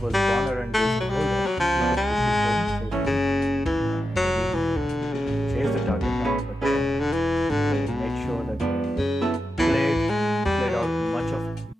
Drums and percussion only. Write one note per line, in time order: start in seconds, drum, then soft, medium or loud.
0.10 kick soft
0.10 open hi-hat soft
0.47 closed hi-hat medium
0.84 kick soft
0.84 open hi-hat soft
1.21 closed hi-hat medium
1.45 snare soft
1.45 open hi-hat soft
1.57 kick soft
1.57 open hi-hat soft
1.81 snare soft
1.94 closed hi-hat medium
2.31 kick soft
2.31 open hi-hat soft
2.68 closed hi-hat medium
2.92 open hi-hat soft
3.05 kick soft
3.05 open hi-hat medium
3.42 closed hi-hat medium
3.66 kick medium
3.66 ride medium
4.16 closed hi-hat medium
4.39 open hi-hat soft
4.52 kick soft
4.52 open hi-hat soft
4.76 kick medium
4.89 closed hi-hat medium
5.01 snare soft
5.14 snare soft
5.27 kick soft
5.27 snare soft
5.27 open hi-hat soft
5.50 kick medium
5.76 snare medium
5.88 mid tom medium
6.01 kick medium
6.01 crash medium
6.38 closed hi-hat soft
6.75 kick soft
6.75 open hi-hat soft
7.13 closed hi-hat medium
7.37 open hi-hat soft
7.50 kick soft
7.50 open hi-hat soft
7.73 snare soft
7.86 closed hi-hat soft
8.10 open hi-hat soft
8.22 kick soft
8.22 open hi-hat soft
8.60 closed hi-hat medium
8.84 open hi-hat soft
8.97 kick soft
8.97 open hi-hat soft
9.21 snare soft
9.34 closed hi-hat medium
9.58 kick medium
9.58 ride medium
9.95 kick medium
10.08 closed hi-hat medium
10.32 open hi-hat soft
10.45 kick soft
10.45 open hi-hat soft
10.82 closed hi-hat medium
11.06 open hi-hat soft
11.20 kick soft
11.20 open hi-hat soft
11.57 closed hi-hat medium